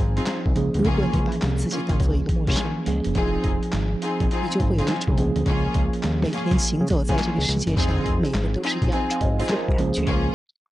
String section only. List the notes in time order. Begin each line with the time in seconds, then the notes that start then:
0.17 C4 D#4 F4 G#4
0.85 A#3 C#4 F4 G#4
1.71 A#3 C#4 F4 G#4
2.47 A#3 C#4 F4 G#4
3.16 C4 D#4 F4 G#4
4.02 C4 D#4 F4 G#4
4.31 C4 D#4 F4 G#4
4.78 C4 D#4 F4 G#4
5.46 A#3 C#4 F4 G#4
6.33 A#3 C#4 F4 G#4
7.09 A#3 C#4 F4 G#4
7.77 C4 D#4 F4 G#4
8.63 C4 D#4 F4 G#4
8.92 C4 D#4 F4 G#4
9.39 C4 D#4 F4 G#4
10.07 A#3 C#4 F4 G#4